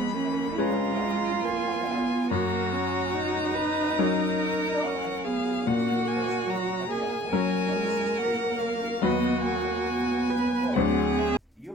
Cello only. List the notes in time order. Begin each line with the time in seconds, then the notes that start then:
Already playing: B3
0.14 C#4
0.57 F4
2.30 F#4
3.54 B4
3.97 A#4
5.24 G#4
5.66 F#4
6.88 G#4
7.31 A#4
9.01 F#4
10.29 B4
10.74 G#4